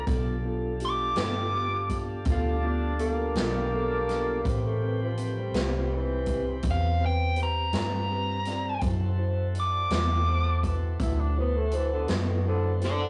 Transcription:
0.06 1.14 B1 medium
0.06 4.42 G3 medium
0.06 0.35 B3 medium
0.06 4.42 D4 medium
0.06 0.35 F4 medium
0.06 4.42 F4 medium
0.06 0.35 A4 medium
0.06 4.42 A4 medium
0.06 kick loud
0.06 closed hi-hat medium
0.45 0.72 B3 medium
0.45 0.72 F4 medium
0.45 0.73 A4 medium
0.80 1.08 B3 soft
0.80 1.09 F4 soft
0.80 1.09 G4 medium
0.80 closed hi-hat medium
0.85 1.19 D6 medium
1.16 2.23 G1 medium
1.16 1.45 B3 soft
1.16 1.45 F4 soft
1.16 1.45 A4 medium
1.16 snare loud
1.16 closed hi-hat medium
1.21 2.61 D6 medium
1.54 1.81 B3 medium
1.54 1.81 F4 soft
1.54 1.82 G4 medium
1.89 2.17 B3 soft
1.89 2.18 F4 soft
1.89 2.18 G4 medium
1.89 kick medium
1.89 closed hi-hat medium
2.25 3.33 D2 medium
2.25 2.54 B3 medium
2.25 2.55 F4 medium
2.25 2.55 A4 medium
2.25 kick loud
2.25 closed hi-hat medium
2.30 2.67 F4 medium
2.63 2.90 B3 medium
2.63 2.99 D4 medium
2.63 2.91 F4 medium
2.63 2.91 G4 medium
2.98 4.60 A#3 medium
2.98 3.26 B3 medium
2.98 3.27 F4 medium
2.98 3.27 A4 medium
2.98 closed hi-hat medium
3.35 4.42 B1 medium
3.35 3.64 B3 medium
3.35 3.64 F4 medium
3.35 3.64 A4 medium
3.35 snare loud
3.35 closed hi-hat medium
3.73 4.00 B3 medium
3.73 4.01 F4 medium
3.73 4.01 A4 medium
4.09 4.37 B3 medium
4.09 4.37 F4 soft
4.09 4.37 A4 medium
4.09 snare soft
4.09 closed hi-hat medium
4.43 5.51 A1 medium
4.43 4.72 C4 medium
4.43 8.77 C4 medium
4.43 8.77 G4 medium
4.43 4.73 G4 medium
4.43 8.77 B4 medium
4.43 4.73 B4 medium
4.43 kick loud
4.43 closed hi-hat medium
4.65 5.00 A3 medium
4.81 5.09 C4 medium
4.81 5.09 G4 medium
4.81 5.10 B4 medium
5.02 5.40 F3 medium
5.17 5.45 C4 medium
5.17 5.46 G4 medium
5.17 5.46 B4 medium
5.17 closed hi-hat medium
5.39 5.97 G3 medium
5.53 6.60 C2 medium
5.53 5.82 C4 medium
5.53 5.82 G4 medium
5.53 5.82 B4 medium
5.53 snare loud
5.53 closed hi-hat medium
5.91 6.18 C4 medium
5.91 6.19 G4 medium
5.91 6.19 B4 medium
5.95 6.46 E3 medium
6.26 6.55 C4 medium
6.26 6.55 G4 medium
6.26 6.55 B4 medium
6.26 kick medium
6.26 closed hi-hat medium
6.63 7.70 E2 medium
6.63 6.91 C4 soft
6.63 6.91 G4 soft
6.63 6.91 B4 medium
6.63 kick loud
6.63 closed hi-hat medium
6.71 7.03 F5 medium
7.00 7.27 C4 medium
7.00 7.28 G4 soft
7.00 7.28 B4 medium
7.06 7.38 G5 medium
7.36 7.64 C4 medium
7.36 7.64 G4 soft
7.36 7.64 B4 medium
7.36 closed hi-hat medium
7.43 7.75 A#5 medium
7.73 8.79 G2 medium
7.73 8.00 C4 medium
7.73 8.00 G4 soft
7.73 8.01 B4 medium
7.73 snare loud
7.73 closed hi-hat medium
7.78 8.81 A#5 medium
8.10 8.37 C4 medium
8.10 8.37 G4 medium
8.10 8.37 B4 medium
8.45 8.73 C4 soft
8.45 8.73 G4 soft
8.45 8.74 D5 medium
8.45 snare soft
8.45 closed hi-hat medium
8.81 9.88 F#2 medium
8.81 9.09 E4 medium
8.81 13.09 E4 medium
8.81 9.09 F#4 medium
8.81 13.09 F#4 medium
8.81 13.09 A4 medium
8.81 13.09 C5 medium
8.81 9.09 C5 medium
8.81 kick loud
8.81 closed hi-hat medium
9.18 9.45 E4 medium
9.18 9.45 F#4 medium
9.18 9.46 C5 medium
9.53 9.81 E4 medium
9.53 9.82 F#4 soft
9.53 9.82 D5 medium
9.53 closed hi-hat medium
9.60 9.93 D6 medium
9.90 10.96 E2 medium
9.90 10.18 E4 medium
9.90 10.18 F#4 soft
9.90 10.18 C5 medium
9.90 11.34 D6 medium
9.90 snare loud
9.90 closed hi-hat medium
10.27 10.55 E4 soft
10.27 10.55 F#4 soft
10.27 10.55 C5 medium
10.63 10.91 E4 medium
10.63 10.91 F#4 soft
10.63 10.92 B4 medium
10.63 kick medium
10.63 closed hi-hat medium
10.99 12.05 D2 medium
10.99 11.27 E4 medium
10.99 11.21 E4 medium
10.99 11.27 F#4 medium
10.99 11.28 B4 medium
10.99 kick medium
10.99 closed hi-hat medium
11.20 11.36 D4 medium
11.37 11.58 B3 medium
11.37 11.64 E4 medium
11.37 11.64 F#4 medium
11.37 11.64 C5 medium
11.56 11.78 A3 medium
11.71 12.00 E4 medium
11.71 12.00 F#4 medium
11.71 12.00 C5 medium
11.71 closed hi-hat medium
11.77 11.92 E3 medium
11.93 12.13 D3 medium
12.08 13.09 F#2 medium
12.08 12.46 B2 medium
12.08 12.36 E4 medium
12.08 12.36 F#4 medium
12.08 12.37 A4 medium
12.08 snare loud
12.08 closed hi-hat medium
12.45 12.82 D3 medium
12.45 12.72 E4 medium
12.45 12.73 F#4 medium
12.45 12.73 C5 medium
12.80 13.08 E4 medium
12.80 13.08 F#4 soft
12.80 13.08 C5 medium
12.80 snare soft
12.80 closed hi-hat medium
12.85 13.09 A4 medium
12.85 13.09 D5 medium

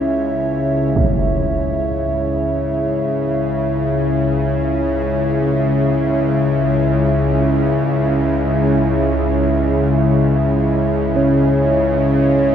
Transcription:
0.00 0.94 C#2 medium
0.00 0.94 C#3 medium
0.00 0.97 C#3 medium
0.00 0.96 C#4 medium
0.00 12.55 E4 medium
0.00 12.55 C#5 medium
0.00 12.55 E5 medium
0.95 12.55 C#2 medium
0.95 12.55 C#3 medium
0.95 12.55 G#3 medium
0.95 impact medium
11.16 12.55 C#4 medium
11.16 12.55 C#5 medium

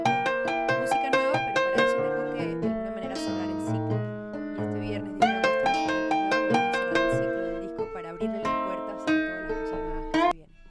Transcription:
0.05 0.64 C3 medium
0.05 1.74 A#3 medium
0.05 0.26 G5 loud
0.26 0.46 C5 medium
0.45 2.59 E4 medium
0.45 0.68 G5 medium
0.69 1.29 C3 medium
0.69 0.89 C5 medium
0.91 1.12 G5 medium
1.13 1.33 C5 medium
1.33 1.93 C3 medium
1.33 1.54 G5 medium
1.56 1.76 C5 medium
1.75 2.60 A#3 medium
1.75 2.40 C5 loud
1.98 2.39 D3 medium
2.39 2.63 E3 medium
2.62 3.22 F2 medium
2.62 3.89 A3 medium
3.03 3.15 C4 medium
3.15 3.92 D#4 soft
3.27 3.66 G2 medium
3.67 3.91 A2 medium
3.90 4.51 A#2 medium
3.90 5.20 G#3 medium
4.33 5.18 D4 medium
4.58 4.98 G#2 medium
5.20 5.80 F2 medium
5.20 6.47 A3 medium
5.20 5.42 G5 loud
5.44 5.64 C5 medium
5.63 5.74 C4 medium
5.63 5.86 G5 medium
5.74 6.50 D#4 soft
5.85 6.45 F2 medium
5.85 6.08 C5 medium
6.11 6.30 G5 medium
6.31 6.51 C5 medium
6.50 7.10 C3 medium
6.50 7.76 A#3 medium
6.54 6.73 G5 loud
6.74 6.93 C5 medium
6.91 7.76 E4 medium
6.91 7.57 C5 medium
7.12 7.73 C3 medium
7.78 8.38 F2 medium
7.78 9.48 A4 medium
8.21 10.31 A3 medium
8.43 9.03 F2 medium
8.43 9.11 C4 medium
8.43 10.12 D#4 soft
9.07 9.67 F2 medium
9.07 10.16 D#4 medium
9.49 10.31 A4 medium
9.73 10.31 F2 medium
10.14 10.31 D#4 medium
10.14 10.31 F4 medium

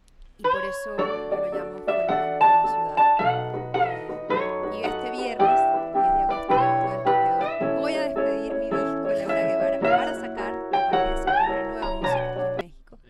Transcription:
0.44 0.98 C#5 medium
0.98 1.70 D2 medium
0.98 1.32 D4 medium
0.98 1.31 F#4 medium
0.98 1.32 A4 medium
0.98 1.88 D5 medium
0.98 1.30 D5 medium
1.32 1.52 D4 soft
1.32 1.53 F#4 soft
1.32 1.53 D5 medium
1.52 1.88 D4 soft
1.52 1.87 F#4 medium
1.52 1.87 A4 soft
1.52 1.86 D5 medium
1.87 2.09 D4 soft
1.87 2.09 F#4 soft
1.87 2.08 D5 soft
1.87 2.08 E5 medium
2.08 2.80 A1 medium
2.08 2.43 D4 medium
2.08 2.43 F#4 medium
2.08 2.43 A4 medium
2.08 2.42 D5 medium
2.08 2.40 F#5 medium
2.41 2.64 F#4 soft
2.41 2.64 D5 soft
2.41 2.96 A5 loud
2.45 2.64 D4 soft
2.64 2.98 D4 medium
2.64 2.99 F#4 medium
2.64 2.98 A4 medium
2.64 2.98 D5 medium
2.97 3.20 D4 soft
2.97 3.20 F#4 soft
2.97 3.19 D5 soft
2.97 3.19 A5 medium
3.19 3.91 B1 medium
3.19 3.54 D#4 medium
3.19 3.54 F#4 medium
3.19 3.53 A4 medium
3.19 3.52 B4 medium
3.19 3.74 F#5 medium
3.53 3.74 D#4 soft
3.53 3.74 F#4 soft
3.53 3.74 B4 soft
3.74 4.09 D#4 soft
3.74 4.09 F#4 medium
3.74 4.08 A4 medium
3.74 4.08 B4 medium
3.74 4.30 D#5 medium
4.09 4.29 D#4 soft
4.09 4.30 F#4 soft
4.09 4.29 B4 soft
4.29 5.01 F#2 medium
4.29 4.64 D#4 medium
4.29 4.63 F#4 medium
4.29 4.63 A4 medium
4.29 4.62 B4 medium
4.29 4.87 C#5 medium
4.63 4.83 D#4 soft
4.63 4.84 F#4 soft
4.63 4.83 B4 medium
4.84 5.19 D#4 medium
4.84 5.18 F#4 medium
4.84 5.18 A4 medium
4.84 5.17 B4 medium
4.84 5.39 F#5 medium
5.18 5.39 D#4 soft
5.18 5.40 F#4 soft
5.18 5.39 B4 soft
5.39 6.11 E2 medium
5.39 5.74 D4 medium
5.39 5.73 E4 medium
5.39 5.74 G4 medium
5.39 5.72 B4 medium
5.39 5.91 E5 medium
5.74 5.94 D4 soft
5.74 5.94 E4 soft
5.74 5.95 B4 soft
5.94 6.29 D4 medium
5.94 6.29 E4 medium
5.94 6.29 G4 medium
5.94 6.27 B4 medium
6.29 6.48 D4 soft
6.29 6.49 E4 soft
6.29 6.49 B4 medium
6.29 6.49 D5 medium
6.49 7.22 B1 medium
6.49 6.84 D4 medium
6.49 6.83 E4 medium
6.49 6.83 G4 medium
6.49 6.82 B4 medium
6.49 7.07 C#5 medium
6.84 7.05 D4 soft
6.84 7.05 E4 soft
6.84 7.05 B4 soft
7.05 7.39 D4 medium
7.05 7.39 E4 medium
7.05 7.39 G4 medium
7.05 7.41 B4 medium
7.05 7.37 B4 medium
7.39 7.61 D4 soft
7.39 7.60 E4 soft
7.39 7.60 B4 soft
7.39 9.02 E5 medium
7.60 8.32 A1 medium
7.60 7.95 C#4 medium
7.60 7.94 E4 medium
7.60 7.94 A4 medium
7.60 7.93 C#5 medium
7.95 8.15 C#4 soft
7.95 8.16 E4 soft
7.95 8.15 C#5 soft
8.16 8.50 C#4 medium
8.16 8.50 E4 medium
8.16 8.50 A4 medium
8.16 8.48 C#5 medium
8.50 8.71 C#4 soft
8.50 8.71 E4 soft
8.50 8.71 C#5 medium
8.71 9.43 E2 medium
8.71 9.05 C#4 medium
8.71 9.05 E4 medium
8.71 9.05 A4 medium
8.71 9.04 C#5 medium
9.05 9.25 C#4 soft
9.05 9.26 E4 soft
9.05 9.26 C#5 medium
9.26 9.60 C#4 medium
9.26 9.60 E4 medium
9.26 9.60 A4 medium
9.26 9.59 C#5 medium
9.26 9.84 E5 medium
9.60 9.82 C#4 soft
9.60 9.81 E4 soft
9.60 9.81 C#5 soft
9.81 10.53 F#1 medium
9.81 10.16 E4 medium
9.81 10.15 F#4 medium
9.81 10.15 A#4 medium
9.81 10.14 C#5 medium
9.81 10.73 F#5 medium
10.15 10.36 E4 soft
10.15 10.37 F#4 soft
10.15 10.36 C#5 soft
10.37 10.71 E4 soft
10.37 10.71 F#4 medium
10.37 10.71 A#4 soft
10.37 10.70 C#5 medium
10.71 10.91 E4 soft
10.71 10.91 F#4 soft
10.71 10.91 C#5 soft
10.71 10.93 G5 medium
10.91 11.64 C#2 medium
10.91 11.26 E4 medium
10.91 11.26 F#4 medium
10.91 11.26 A#4 medium
10.91 11.25 C#5 medium
10.91 11.27 F#5 loud
11.26 11.47 E4 soft
11.26 11.47 F#4 soft
11.26 11.47 C#5 soft
11.26 11.81 A#5 loud
11.47 11.81 E4 medium
11.47 11.82 F#4 medium
11.47 11.81 A#4 medium
11.47 11.80 C#5 medium
11.82 12.03 E4 soft
11.82 12.02 F#4 soft
11.82 12.02 C#5 soft
11.82 12.03 A#5 medium
12.01 12.61 B1 medium
12.01 12.36 D4 medium
12.01 12.36 F#4 medium
12.01 12.36 B4 medium
12.01 12.35 C#5 medium
12.01 12.58 F#5 medium
12.36 12.57 D4 soft
12.36 12.57 F#4 soft
12.36 12.57 C#5 soft
12.57 12.61 B4 medium

